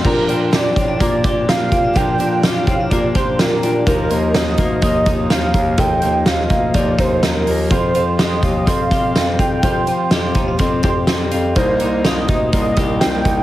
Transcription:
<<
  \new Staff \with { instrumentName = "Soft synth lead" } { \time 4/4 \key bes \major \tempo 4 = 125 bes'4 d''4 d''4 f''4 | g''4 f''4 d''8 c''8 bes'8. r16 | bes'4 ees''4 ees''4 f''4 | g''4 f''4 d''8 c''8 bes'8. r16 |
c''4 ees''4 f''4. g''8~ | g''4. r2 r8 | c''4 ees''4 ees''4 g''4 | }
  \new Staff \with { instrumentName = "Upright piano" } { \time 4/4 \key bes \major <d' g' bes'>1 | <d' g' bes'>2.~ <d' g' bes'>8 <d' g' bes'>8 | <ees' f' bes'>1 | <ees' f' a'>2~ <ees' f' a'>8 <ees' f' bes'>4. |
<f' g' c''>1 | <f' g' c''>2~ <f' g' c''>8 <f' g' c''>4. | <ees' bes' c''>2. <ees' bes' c''>4 | }
  \new Staff \with { instrumentName = "Clean electric guitar" } { \time 4/4 \key bes \major f8 d'8 g'8 c'16 d'16 bes8 g'8 bes8 c'16 d'16 | f8 d'8 g'8 c'16 d'16 bes8 g'8 bes8 d'8 | f8 bes8 ees'8 bes8 f8 ees'8 f8 bes8 | f8 bes8 ees'8 bes8 f8 ees'8 f8 bes8 |
f8 f'8 g'8 f'8 c'8 g'8 c'8 f'8 | f8 f'8 g'8 ees'16 f'16 c'8 g'8 c'8 f'8 | bes8 ees'8 f'16 g'16 ees'8 bes8 g'8 bes8 ees'8 | }
  \new Staff \with { instrumentName = "Twelve-string acoustic guitar" } { \time 4/4 \key bes \major <bes, d f bes d' g'>8 <bes, d f bes d' g'>8 <f bes d' g'>4 <f bes d' g'>8 <f bes d' g'>8. <f bes d' g'>8. | <bes, d f bes d' g'>8 <bes, d f bes d' g'>8 <f bes d' g'>4 <f bes d' g'>8 <f bes d' g'>8. <f bes d' g'>8. | <ees f bes ees'>8 <ees f bes ees'>8 <ees f bes ees'>4 <ees f bes ees'>8 <ees f bes ees'>8. <f bes ees'>8. | <ees f bes ees'>8 <ees f bes ees'>8 <ees f bes ees'>4 <ees f bes ees'>8 <ees f bes ees'>8. <f bes ees'>8. |
<f g c' f'>8 <f g c' f'>8 <f g c' f'>4 <f g c' f'>8 <f g c' f'>8. <g c' f'>8. | <f g c' f'>8 <f g c' f'>8 <f g c' f'>4 <f g c' f'>8 <f g c' f'>8. <g c' f'>8. | <c g bes ees'>8 <c g bes ees'>8 <c g bes ees'>4 <c g bes ees'>8 <c g bes ees'>8. <g bes ees'>8. | }
  \new Staff \with { instrumentName = "Bass clarinet" } { \clef bass \time 4/4 \key bes \major bes,8 bes,8 bes,8 a,8 bes,8 bes,8 bes,8 bes,8 | bes,8 bes,8 bes,8 a,8 bes,8 r8 bes,8 bes,8 | ees,8 ees,8 ees,8 d,8 ees,8 ees,8 ees,8 ees,8 | ees,8 ees,8 ees,8 d,8 ees,8 ees,8 ees,8 ees,8 |
f,8 f,8 f,8 ees,8 f,8 f,8 f,8 f,8 | f,8 r8 f,8 ees,8 f,8 f,8 f,8 f,8 | c,8 c,8 c,8 d,8 c,8 c,8 c,8 c,8 | }
  \new DrumStaff \with { instrumentName = "Drums" } \drummode { \time 4/4 <cymc bd>8 hh8 <hh sn>8 <hh bd>8 <hh bd>8 <hh bd>8 <hh sn>8 <hh bd>8 | <hh bd>8 hh8 <hh sn>8 <hh bd>8 <hh bd>8 <hh bd>8 <hh sn>8 hh8 | <hh bd>8 hh8 <hh sn>8 <hh bd>8 <hh bd>8 <hh bd>8 <hh sn>8 <hh bd>8 | <hh bd>8 hh8 <hh sn>8 <hh bd>8 <hh bd>8 <hh bd>8 <hh sn>8 hho8 |
<hh bd>8 hh8 <hh sn>8 <hh bd>8 <hh bd>8 <hh bd>8 <hh sn>8 <hh bd>8 | <hh bd>8 hh8 <hh sn>8 <hh bd>8 <hh bd>8 <hh bd>8 <hh sn>8 hh8 | <hh bd>8 hh8 <hh sn>8 <hh bd>8 <hh bd>8 <hh bd>8 <hh sn>8 <hh bd>8 | }
>>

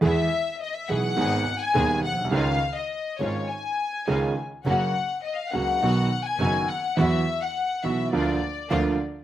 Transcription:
<<
  \new Staff \with { instrumentName = "Violin section" } { \time 4/4 \key cis \mixolydian \tempo 4 = 104 e''4 dis''16 e''16 fis''4~ fis''16 gis''8. fis''8 | eis''8. dis''8. cis''8 gis''4. r8 | fis''4 dis''16 eis''16 fis''4~ fis''16 gis''8. fis''8 | e''8. fis''8. e''8 d''4. r8 | }
  \new Staff \with { instrumentName = "String section" } { \time 4/4 \key cis \mixolydian <b e' gis'>8 r4 <b e' gis'>8 <b dis' gis'>8 r8 <b dis' gis'>8 r8 | <cis' dis' eis'>8 r4 <cis' dis' eis'>8 r4 <cis' dis' eis'>8 r8 | <ais cis' fis'>8 r4 <ais cis' fis'>8 <b dis' fis'>8 r8 <b dis' fis'>8 r8 | <b e' fis'>8 r4 <b e' fis'>8 <ais d' eis'>8 r8 <ais d' eis'>8 r8 | }
  \new Staff \with { instrumentName = "Grand piano" } { \clef bass \time 4/4 \key cis \mixolydian <e, e gis b gis'>8 r4 <b,, b, e gis b gis'>8 <gis,, gis, dis gis b gis'>8 r8 <dis,, dis, dis gis b gis'>8 r32 ais,,32 b,,32 bis,,32 | <cis, cis dis gis cis' eis'>8 r4 <gis,, gis, dis gis cis' eis'>8 r4 <cis, cis dis gis cis' eis'>8 r8 | <fis, cis fis ais fis'>8 r4 <cis, cis fis ais fis'>8 <b,, b, dis fis b fis'>8 r8 <fis,, fis, dis fis b fis'>8 r8 | <e, e fis b fis'>8 r4 <b,, b, e fis b fis'>8 <d, d eis ais eis'>8 r8 <d, d eis ais eis'>8 r8 | }
  \new Staff \with { instrumentName = "Double bass" } { \clef bass \time 4/4 \key cis \mixolydian e,8 r4 b,,8 gis,,8 r8 dis,8 b,,8 | cis,8 r4 gis,,8 r4 cis,8 r8 | fis,,8 r4 cis,8 b,,8 r8 fis,,8 r8 | e,8 r4 b,,8 d,8 r8 d,8 r8 | }
>>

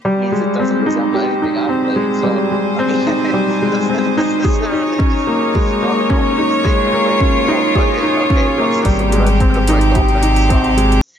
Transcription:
<<
  \new Staff \with { instrumentName = "String quartet" } { \time 4/4 \key aes \major \tempo 4 = 109 << { c''1~ | c''1 | des''1~ | des''1 |
<c g'>1 | } \\ { g'1 | aes''1 | ees'1 | f'1 |
r1 | } >> }
  \new Staff \with { instrumentName = "Felt piano" } { \time 4/4 \key aes \major g8 aes8 c'8 ees'8 g'8 ees'8 c'8 aes8 | g8 aes8 c'8 ees'8 g8 aes8 c'8 ees'8 | aes'8 ees'8 des'8 bes8 aes8 bes8 des'8 ees'8 | aes8 bes8 des'8 ees'8 aes'8 ees'8 des'8 bes8 |
g8 aes8 c'8 ees'8 g'8 ees'8 c'8 aes8 | }
  \new Staff \with { instrumentName = "Sub bass" } { \clef bass \time 4/4 \key aes \major r1 | r1 | r1 | r1 |
aes,,1 | }
  \new DrumStaff \with { instrumentName = "Drums" } \drummode { \time 4/4 r4 r4 r4 r4 | r4 r4 r4 r4 | bd4 bd4 bd4 bd4 | bd4 bd4 bd4 bd4 |
<hh bd>16 hh16 hh16 hh16 <hh bd>16 hh16 hh16 hh16 <hh bd>16 hh16 hh16 hh16 <hh bd>16 hh16 hh16 hh16 | }
>>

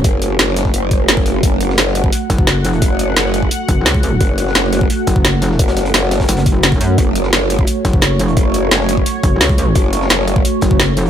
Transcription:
<<
  \new Staff \with { instrumentName = "Analog synth pad" } { \time 4/4 \key fis \minor \tempo 4 = 173 << { cis''1 | fis''1~ | fis''1~ | fis''1~ |
fis''1 | cis''1~ | cis''1~ | cis''1 | } \\ { <a fis'>1~ | <a fis'>1~ | <a fis'>1~ | <a fis'>1~ |
<a fis'>1~ | <a fis'>1~ | <a fis'>1~ | <a fis'>1 | } >> }
  \new Staff \with { instrumentName = "Wobble bass" } { \clef bass \time 4/4 \key fis \minor fis,,4 fis,,4 fis,,2 | fis,,4 fis,,4 r2 | fis,,4 fis,,4 r2 | fis,,4 fis,,4 r2 |
fis,,4 fis,,4 r2 | fis,,4 fis,,4 r2 | fis,,4 fis,,4 r2 | fis,,4 fis,,4 r2 | }
  \new Staff \with { instrumentName = "Wobble bass" } { \clef bass \time 4/4 \key fis \minor r1 | r2 r8 fis,,4. | r2 r8 fis,,8 cis,4 | r2 r8 fis,,4. |
r2 fis,,4. fis,8 | r2 r8 fis,,4. | r2 r8 fis,,8 cis,4 | r2 r8 fis,,4. | }
  \new DrumStaff \with { instrumentName = "Drums" } \drummode { \time 4/4 <hh bd>8 hh8 <hh sn>16 sn16 <hh sn>16 <bd sn>16 hh8 <hh bd>8 <hh sn>16 <hh bd>16 hh8 | <hh bd>8 hh16 sn16 <hh sn>16 sn16 hh16 bd16 hh8 <hh bd sn>16 bd16 <hh sn>8 <hh sn>16 hh16 | <hh bd>8 hh8 <hh sn>16 sn16 hh16 bd16 hh8 <hh bd>8 <hh sn>16 bd16 hh8 | <hh bd>8 hh16 sn16 <hh sn>16 sn16 hh16 bd16 hh8 <hh bd sn>16 bd16 <hh sn>8 <hh sn>16 sn16 |
<hh bd>16 <hh sn>16 <hh sn>16 hh16 <hh sn>16 sn16 <hh sn>16 <hh bd sn>16 <hh sn>16 <hh sn>16 <hh bd>8 <hh sn>16 <hh bd>16 hh8 | <hh bd>8 hh16 sn16 <hh sn>16 sn16 hh16 bd16 hh8 <hh bd sn>16 bd16 <hh sn>8 <hh sn>16 hh16 | <hh bd>8 hh8 <hh sn>16 sn16 hh16 bd16 hh8 <hh bd>8 <hh sn>16 bd16 hh8 | <hh bd>8 hh16 sn16 <hh sn>16 sn16 hh16 bd16 hh8 <hh bd sn>16 bd16 <hh sn>8 <hh sn>16 hh16 | }
>>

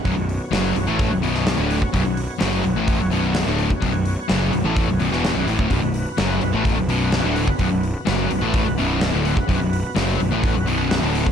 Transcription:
<<
  \new Staff \with { instrumentName = "Tonewheel organ" } { \time 4/4 \key b \minor \tempo 4 = 127 << { cis''1~ | cis''1~ | cis''1 | b'1~ |
b'1~ | b'1 | } \\ { <b fis'>1~ | <b fis'>1~ | <b fis'>1~ | <b fis'>1~ |
<b fis'>1~ | <b fis'>1 | } >> }
  \new Staff \with { instrumentName = "Distorted electric guitar" } { \clef bass \time 4/4 \key b \minor <b,, fis,>16 <b,, fis,>8 r16 <fis, cis fis>8 <b,, fis,>16 <a, e a>8 <b,, fis,>16 <b,, fis, b,>8. <d, a, d>8 r16 | <b,, fis,>16 <b,, fis,>8 r16 <fis, cis fis>8 <b,, fis,>16 <a, e a>8 <b,, fis,>16 <b,, fis, b,>8. <d, a, d>8 r16 | <b,, fis,>16 <b,, fis,>8 r16 <fis, cis fis>8 <b,, fis,>16 <a, e a>8 <b,, fis,>16 <b,, fis,>16 <e, b, e>8 <b,, fis,>16 <a, e>16 <d, a,>16 | <b,, fis,>16 <b,, fis,>8 r16 <fis, cis fis>8 <b,, fis,>16 <a, e a>8 <b,, fis,>16 <b,, fis, b,>8. <d, a, d>8 r16 |
<b,, fis,>16 <b,, fis,>8 r16 <fis, cis fis>8 <b,, fis,>16 <a, e a>8 <b,, fis,>16 <b,, fis, b,>8. <d, a, d>8 r16 | <b,, fis,>16 <b,, fis,>8 r16 <fis, cis fis>8 <b,, fis,>16 <a, e a>8 <b,, fis,>16 <b,, fis, b,>8. <d, a, d>8 r16 | }
  \new Staff \with { instrumentName = "Overdriven electric guitar" } { \clef bass \time 4/4 \key b \minor <b,, fis,>16 <b,, fis,>8 r16 <fis, cis fis>8 <b,, fis,>16 <a, e a>8 <b,, fis,>16 <b,, fis, b,>8. <d, a, d>8 r16 | <b,, fis,>16 <b,, fis,>8 r16 <fis, cis fis>8 <b,, fis,>16 <a, e a>8 <b,, fis,>16 <b,, fis, b,>8. <d, a, d>8 r16 | <b,, fis,>16 <b,, fis,>8 r16 <fis, cis fis>8 <b,, fis,>16 <a, e a>8 <b,, fis,>16 <b,, fis,>16 <e, b, e>8 <b,, fis,>16 <a, e>16 <d, a,>16 | <b,, fis,>16 <b,, fis,>8 r16 <fis, cis fis>8 <b,, fis,>16 <a, e a>8 <b,, fis,>16 <b,, fis, b,>8. <d, a, d>8 r16 |
<b,, fis,>16 <b,, fis,>8 r16 <fis, cis fis>8 <b,, fis,>16 <a, e a>8 <b,, fis,>16 <b,, fis, b,>8. <d, a, d>8 r16 | <b,, fis,>16 <b,, fis,>8 r16 <fis, cis fis>8 <b,, fis,>16 <a, e a>8 <b,, fis,>16 <b,, fis, b,>8. <d, a, d>8 r16 | }
  \new Staff \with { instrumentName = "Picked electric bass" } { \clef bass \time 4/4 \key b \minor b,,,16 b,,,8 r16 fis,,8 b,,,16 a,,8 b,,,16 b,,,8. d,,8 r16 | b,,,16 b,,,8 r16 fis,,8 b,,,16 a,,8 b,,,16 b,,,8. d,,8 r16 | b,,,16 b,,,8 r16 fis,,8 b,,,16 a,,8 b,,,16 b,,,16 e,,8 b,,,16 a,,16 d,,16 | b,,,16 b,,,8 r16 fis,,8 b,,,16 a,,8 b,,,16 b,,,8. d,,8 r16 |
b,,,16 b,,,8 r16 fis,,8 b,,,16 a,,8 b,,,16 b,,,8. d,,8 r16 | b,,,16 b,,,8 r16 fis,,8 b,,,16 a,,8 b,,,16 b,,,8. d,,8 r16 | }
  \new DrumStaff \with { instrumentName = "Drums" } \drummode { \time 4/4 <hho bd>8 hho8 <hho sn>8 hho8 <hho bd>8 hho16 sn16 <hho sn>8 hho16 bd16 | <hho bd>8 hho8 <hho sn>8 hho8 <hho bd>8 hho8 <hho sn>16 sn16 hho16 bd16 | <hho bd>8 hho8 <hho sn>8 hho8 <hho bd>8 hho16 sn16 <hho sn>8 hho16 bd16 | <hho bd>8 hho8 <hho sn>8 hho8 <hho bd>8 hho8 <hho sn>8 hho16 bd16 |
<hho bd>8 hho8 <hho sn>8 hho8 <hho bd>8 hho8 <hho sn>8 hho16 bd16 | <hho bd>8 hho8 <hho sn>8 hho8 <hho bd>8 hho8 <hho sn>8 hho16 bd16 | }
>>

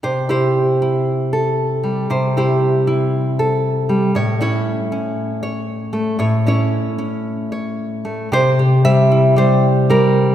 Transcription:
\new Staff \with { instrumentName = "Nylon-string guitar" } { \time 4/4 \key c \mixolydian \tempo 4 = 116 << { c2.~ c8 g8 | c2.~ c8 g8 | a,2.~ a,8 a8 | a,2.~ a,8 a8 |
<c c''>4 <g e''>4 <g c''>4 <g bes'>4 | } \\ { c''8 <e' g' c''>4 e'4 a'4. | c''8 <e' g' c''>4 e'4 a'4. | cis''8 <cis' e' cis''>4 cis'4 cis''4. | cis''8 <cis' e' cis''>4 cis'4 cis''4. |
r8 g'4 e'2~ e'8 | } >> }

